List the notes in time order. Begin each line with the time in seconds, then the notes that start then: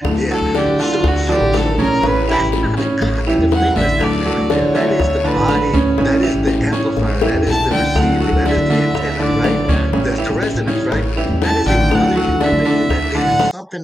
0.04 D2 D3 F#3 A3 D4 E4, high bongo, long guiro, claves
0.30 F#3 F#4 A4
0.41 D2
0.55 D3 D4 G4 D5, high bongo, short guiro
0.66 D3
0.78 D3 F#3 A3 D4 E4 F4 D5, short guiro
1.03 D2, muted steel-string acoustic guitar stroke, high bongo, long guiro, claves
1.07 F#4
1.28 D3 F#3 A3 D4 E4 G4 D5
1.40 A1
1.53 F#3 A3 D4 E4, high bongo, low bongo, short guiro, claves
1.57 A4
1.77 B1 C#3 C#4 A#4 C#5, short guiro
2.02 A1 C#3 E3 G3 C#4 E4 B4 C#5, high bongo, long guiro
2.28 E3 E4 G4, high bongo, claves
2.40 A1
2.52 high bongo, short guiro
2.64 A2
2.77 C#3 G3 C#4 E4 C#5, high bongo, short guiro
3.01 A1, muted steel-string acoustic guitar stroke, high bongo, long guiro
3.26 E3 G3 C#4 E4 G4, claves
3.38 E2
3.51 E3 G3 C#4 E4 F#5, high bongo, low bongo, short guiro
3.76 A1 D3 D5 E5, high bongo, short guiro
4.00 D2 D3 F#3 A3 D4 E4 D5, high bongo, long guiro, claves
4.25 F#3 F#4 A4
4.37 D2
4.50 D3 D4 C#5 D5, high bongo, short guiro
4.62 D3
4.75 D3 F#3 A3 D4 E4 E5, short guiro
4.99 D2, muted steel-string acoustic guitar stroke, high bongo, long guiro, claves
5.24 D3 F#3 A3 D4 E4 B4 D5
5.36 A1
5.48 F#3 A3 D4 E4, high bongo, low bongo, short guiro, claves
5.73 D2 C#3 C#4 C#5, short guiro
5.98 A1 C#3 E3 G3 C#4 E4 C#5, high bongo, long guiro
6.23 E3 E4 G4, high bongo, claves
6.35 A1
6.47 high bongo, short guiro
6.59 A2
6.71 C#3 G3 C#4 E4 C#5, high bongo, short guiro
6.96 A1, muted steel-string acoustic guitar stroke, high bongo, long guiro
7.21 E3 G3 C#4 E4 G4, high bongo, claves
7.33 E2
7.46 B1 E3 G3 C#4 E4, low bongo, short guiro
7.50 A5
7.70 C#2 D3 D5 G5, low bongo, short guiro
7.95 D2 D3 F#3 A3 D4 E4 F#5, high bongo, long guiro, claves
8.21 F#3 F#4 A4
8.32 D2
8.45 D3 D4 D5 E5, high bongo, short guiro
8.57 D3
8.69 D3 F#3 A3 D4 E4 D5, short guiro
8.94 D2, muted steel-string acoustic guitar stroke, high bongo, long guiro, claves
9.19 D3 F#3 A3 D4 E4 D5
9.31 A1
9.44 F#3 A3 D4 E4, high bongo, low bongo, short guiro, claves
9.68 D2 C#3 C#4 C#5, short guiro
9.92 A1 C#3 E3 G3 C#4 E4 C#5, high bongo, long guiro
10.18 E3 E4 G4, high bongo, claves
10.30 A1
10.43 high bongo, short guiro
10.54 A2
10.67 C#3 G3 C#4 E4 C#5, high bongo, short guiro
10.92 A1, muted steel-string acoustic guitar stroke, high bongo, long guiro
11.16 E3 G3 C#4 E4 G4, claves
11.29 E2
11.41 E3 G3 C#4 E4 A5, high bongo, low bongo, short guiro
11.66 A1 D3 D5 G5, high bongo, short guiro
11.90 D2 D3 F#3 A3 D4 E4, high bongo, long guiro, claves
11.94 F#5
12.16 F#3 F#4 A4
12.28 D2
12.40 D3 D4 D5 E5, high bongo, short guiro
12.52 D3
12.65 D3 F#3 A3 D4 E4 D5, short guiro
12.89 D2, muted steel-string acoustic guitar stroke, high bongo, long guiro, claves
13.14 D3 F#3 A3 D4 E4 D5 F#5
13.27 A1
13.39 F#3 A3 D4, high bongo, low bongo, short guiro, claves